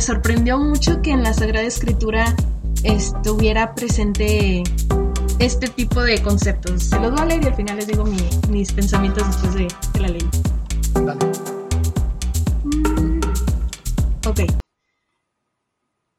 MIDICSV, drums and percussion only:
0, 0, Header, 1, 2, 480
1, 0, Start_track
1, 0, Key_signature, 1, "minor"
1, 0, Tempo, 504202
1, 1791, Time_signature, 4, 2, 24, 8
1, 13900, End_track
2, 0, Start_track
2, 0, Title_t, "Drums"
2, 233, Note_on_c, 9, 69, 49
2, 329, Note_off_c, 9, 69, 0
2, 350, Note_on_c, 9, 69, 38
2, 351, Note_on_c, 9, 36, 127
2, 445, Note_off_c, 9, 69, 0
2, 446, Note_off_c, 9, 36, 0
2, 714, Note_on_c, 9, 69, 50
2, 809, Note_off_c, 9, 69, 0
2, 830, Note_on_c, 9, 36, 121
2, 830, Note_on_c, 9, 69, 39
2, 925, Note_off_c, 9, 69, 0
2, 926, Note_off_c, 9, 36, 0
2, 1193, Note_on_c, 9, 69, 49
2, 1289, Note_off_c, 9, 69, 0
2, 1310, Note_on_c, 9, 36, 121
2, 1310, Note_on_c, 9, 69, 37
2, 1405, Note_off_c, 9, 36, 0
2, 1405, Note_off_c, 9, 69, 0
2, 1673, Note_on_c, 9, 69, 48
2, 1769, Note_off_c, 9, 69, 0
2, 1790, Note_on_c, 9, 36, 124
2, 1790, Note_on_c, 9, 69, 38
2, 1885, Note_off_c, 9, 36, 0
2, 1885, Note_off_c, 9, 69, 0
2, 2153, Note_on_c, 9, 69, 48
2, 2249, Note_off_c, 9, 69, 0
2, 2270, Note_on_c, 9, 36, 127
2, 2270, Note_on_c, 9, 69, 37
2, 2365, Note_off_c, 9, 36, 0
2, 2365, Note_off_c, 9, 69, 0
2, 2633, Note_on_c, 9, 69, 46
2, 2728, Note_off_c, 9, 69, 0
2, 2750, Note_on_c, 9, 36, 117
2, 2750, Note_on_c, 9, 69, 37
2, 2845, Note_off_c, 9, 36, 0
2, 2845, Note_off_c, 9, 69, 0
2, 3113, Note_on_c, 9, 69, 48
2, 3209, Note_off_c, 9, 69, 0
2, 3230, Note_on_c, 9, 36, 117
2, 3230, Note_on_c, 9, 69, 37
2, 3325, Note_off_c, 9, 36, 0
2, 3325, Note_off_c, 9, 69, 0
2, 3594, Note_on_c, 9, 69, 47
2, 3689, Note_off_c, 9, 69, 0
2, 3710, Note_on_c, 9, 36, 116
2, 3710, Note_on_c, 9, 69, 35
2, 3805, Note_off_c, 9, 36, 0
2, 3805, Note_off_c, 9, 69, 0
2, 3950, Note_on_c, 9, 42, 79
2, 4046, Note_off_c, 9, 42, 0
2, 4074, Note_on_c, 9, 69, 46
2, 4169, Note_off_c, 9, 69, 0
2, 4190, Note_on_c, 9, 36, 120
2, 4190, Note_on_c, 9, 69, 37
2, 4285, Note_off_c, 9, 36, 0
2, 4285, Note_off_c, 9, 69, 0
2, 4431, Note_on_c, 9, 42, 68
2, 4526, Note_off_c, 9, 42, 0
2, 4554, Note_on_c, 9, 69, 47
2, 4649, Note_off_c, 9, 69, 0
2, 4670, Note_on_c, 9, 36, 111
2, 4670, Note_on_c, 9, 69, 38
2, 4765, Note_off_c, 9, 69, 0
2, 4766, Note_off_c, 9, 36, 0
2, 4910, Note_on_c, 9, 42, 80
2, 5005, Note_off_c, 9, 42, 0
2, 5034, Note_on_c, 9, 69, 45
2, 5129, Note_off_c, 9, 69, 0
2, 5150, Note_on_c, 9, 36, 108
2, 5150, Note_on_c, 9, 69, 34
2, 5246, Note_off_c, 9, 36, 0
2, 5246, Note_off_c, 9, 69, 0
2, 5390, Note_on_c, 9, 42, 74
2, 5486, Note_off_c, 9, 42, 0
2, 5514, Note_on_c, 9, 69, 47
2, 5609, Note_off_c, 9, 69, 0
2, 5630, Note_on_c, 9, 36, 112
2, 5631, Note_on_c, 9, 69, 38
2, 5726, Note_off_c, 9, 36, 0
2, 5726, Note_off_c, 9, 69, 0
2, 5870, Note_on_c, 9, 42, 74
2, 5965, Note_off_c, 9, 42, 0
2, 5994, Note_on_c, 9, 69, 45
2, 6089, Note_off_c, 9, 69, 0
2, 6110, Note_on_c, 9, 36, 115
2, 6111, Note_on_c, 9, 69, 37
2, 6206, Note_off_c, 9, 36, 0
2, 6206, Note_off_c, 9, 69, 0
2, 6350, Note_on_c, 9, 42, 62
2, 6445, Note_off_c, 9, 42, 0
2, 6474, Note_on_c, 9, 69, 45
2, 6569, Note_off_c, 9, 69, 0
2, 6590, Note_on_c, 9, 36, 115
2, 6591, Note_on_c, 9, 69, 35
2, 6686, Note_off_c, 9, 36, 0
2, 6686, Note_off_c, 9, 69, 0
2, 6830, Note_on_c, 9, 42, 76
2, 6925, Note_off_c, 9, 42, 0
2, 6954, Note_on_c, 9, 69, 46
2, 7049, Note_off_c, 9, 69, 0
2, 7070, Note_on_c, 9, 36, 105
2, 7070, Note_on_c, 9, 69, 35
2, 7165, Note_off_c, 9, 36, 0
2, 7166, Note_off_c, 9, 69, 0
2, 7310, Note_on_c, 9, 42, 69
2, 7406, Note_off_c, 9, 42, 0
2, 7433, Note_on_c, 9, 69, 47
2, 7529, Note_off_c, 9, 69, 0
2, 7550, Note_on_c, 9, 36, 113
2, 7550, Note_on_c, 9, 69, 36
2, 7645, Note_off_c, 9, 36, 0
2, 7646, Note_off_c, 9, 69, 0
2, 7790, Note_on_c, 9, 42, 72
2, 7885, Note_off_c, 9, 42, 0
2, 7914, Note_on_c, 9, 69, 47
2, 8009, Note_off_c, 9, 69, 0
2, 8030, Note_on_c, 9, 36, 114
2, 8030, Note_on_c, 9, 69, 38
2, 8125, Note_off_c, 9, 36, 0
2, 8125, Note_off_c, 9, 69, 0
2, 8270, Note_on_c, 9, 42, 62
2, 8365, Note_off_c, 9, 42, 0
2, 8393, Note_on_c, 9, 69, 46
2, 8489, Note_off_c, 9, 69, 0
2, 8510, Note_on_c, 9, 36, 111
2, 8510, Note_on_c, 9, 69, 38
2, 8605, Note_off_c, 9, 36, 0
2, 8605, Note_off_c, 9, 69, 0
2, 8750, Note_on_c, 9, 42, 80
2, 8846, Note_off_c, 9, 42, 0
2, 8874, Note_on_c, 9, 69, 47
2, 8969, Note_off_c, 9, 69, 0
2, 8990, Note_on_c, 9, 36, 110
2, 8991, Note_on_c, 9, 69, 36
2, 9085, Note_off_c, 9, 36, 0
2, 9086, Note_off_c, 9, 69, 0
2, 9230, Note_on_c, 9, 42, 73
2, 9326, Note_off_c, 9, 42, 0
2, 9354, Note_on_c, 9, 69, 47
2, 9449, Note_off_c, 9, 69, 0
2, 9470, Note_on_c, 9, 36, 118
2, 9470, Note_on_c, 9, 69, 40
2, 9565, Note_off_c, 9, 36, 0
2, 9565, Note_off_c, 9, 69, 0
2, 9593, Note_on_c, 9, 42, 31
2, 9689, Note_off_c, 9, 42, 0
2, 9710, Note_on_c, 9, 42, 73
2, 9805, Note_off_c, 9, 42, 0
2, 9834, Note_on_c, 9, 69, 48
2, 9929, Note_off_c, 9, 69, 0
2, 9950, Note_on_c, 9, 36, 111
2, 9950, Note_on_c, 9, 69, 38
2, 10046, Note_off_c, 9, 36, 0
2, 10046, Note_off_c, 9, 69, 0
2, 10190, Note_on_c, 9, 42, 65
2, 10285, Note_off_c, 9, 42, 0
2, 10313, Note_on_c, 9, 69, 51
2, 10409, Note_off_c, 9, 69, 0
2, 10430, Note_on_c, 9, 69, 40
2, 10525, Note_off_c, 9, 69, 0
2, 10670, Note_on_c, 9, 42, 80
2, 10765, Note_off_c, 9, 42, 0
2, 10794, Note_on_c, 9, 69, 48
2, 10889, Note_off_c, 9, 69, 0
2, 10910, Note_on_c, 9, 69, 40
2, 11006, Note_off_c, 9, 69, 0
2, 11151, Note_on_c, 9, 42, 71
2, 11246, Note_off_c, 9, 42, 0
2, 11274, Note_on_c, 9, 69, 47
2, 11369, Note_off_c, 9, 69, 0
2, 11390, Note_on_c, 9, 36, 118
2, 11391, Note_on_c, 9, 69, 41
2, 11486, Note_off_c, 9, 36, 0
2, 11486, Note_off_c, 9, 69, 0
2, 11630, Note_on_c, 9, 42, 81
2, 11726, Note_off_c, 9, 42, 0
2, 11754, Note_on_c, 9, 69, 51
2, 11849, Note_off_c, 9, 69, 0
2, 11870, Note_on_c, 9, 36, 124
2, 11871, Note_on_c, 9, 69, 41
2, 11966, Note_off_c, 9, 36, 0
2, 11966, Note_off_c, 9, 69, 0
2, 12110, Note_on_c, 9, 42, 68
2, 12205, Note_off_c, 9, 42, 0
2, 12233, Note_on_c, 9, 37, 83
2, 12233, Note_on_c, 9, 69, 48
2, 12328, Note_off_c, 9, 37, 0
2, 12328, Note_off_c, 9, 69, 0
2, 12350, Note_on_c, 9, 36, 120
2, 12350, Note_on_c, 9, 69, 39
2, 12445, Note_off_c, 9, 36, 0
2, 12445, Note_off_c, 9, 69, 0
2, 12590, Note_on_c, 9, 37, 61
2, 12590, Note_on_c, 9, 42, 83
2, 12685, Note_off_c, 9, 37, 0
2, 12685, Note_off_c, 9, 42, 0
2, 12714, Note_on_c, 9, 69, 50
2, 12809, Note_off_c, 9, 69, 0
2, 12830, Note_on_c, 9, 36, 113
2, 12830, Note_on_c, 9, 69, 41
2, 12925, Note_off_c, 9, 69, 0
2, 12926, Note_off_c, 9, 36, 0
2, 13070, Note_on_c, 9, 42, 75
2, 13165, Note_off_c, 9, 42, 0
2, 13193, Note_on_c, 9, 69, 51
2, 13289, Note_off_c, 9, 69, 0
2, 13310, Note_on_c, 9, 36, 125
2, 13310, Note_on_c, 9, 69, 40
2, 13405, Note_off_c, 9, 69, 0
2, 13406, Note_off_c, 9, 36, 0
2, 13550, Note_on_c, 9, 42, 83
2, 13646, Note_off_c, 9, 42, 0
2, 13674, Note_on_c, 9, 69, 52
2, 13769, Note_off_c, 9, 69, 0
2, 13790, Note_on_c, 9, 36, 123
2, 13790, Note_on_c, 9, 69, 40
2, 13885, Note_off_c, 9, 36, 0
2, 13886, Note_off_c, 9, 69, 0
2, 13900, End_track
0, 0, End_of_file